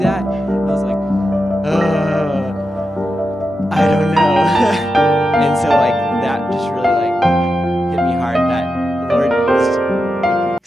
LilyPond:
<<
  \new Staff \with { instrumentName = "Grand piano" } { \time 9/8 \key c \dorian \tempo 4. = 52 << { r2 <g'' d''' e''' bes'''>2~ <g'' d''' e''' bes'''>8 | <bes' d'' g''>8 bes''16 g''16 a''8 <bes' d'' g''>8 f''8 <d'' f'' a''>4. f''8 | <c'' g''>4 f''8 ees''4 d''16 bes'16 <g' a' c''>4 f''8 | } \\ { e''16 <d'' e''>16 bes'16 <d'' e''>16 <d'' e''>16 g,16 d''16 <d'' e''>16 bes'16 <d'' e''>16 <d'' e''>16 g,16 d''16 <d'' e''>16 bes'16 <d'' e''>16 <d'' e''>16 g,16 | r1 r8 | r1 r8 | } >> }
  \new Staff \with { instrumentName = "Grand piano" } { \time 9/8 \key c \dorian c,8 <g d'>4. <g d'>4. <g d'>4 | g,8 f'8 bes8 d8 bes8 a8 bes8 g8 f'8 | f,8 f'8 c'8 c8 c'8 bes8 c'8 g8 f'8 | }
>>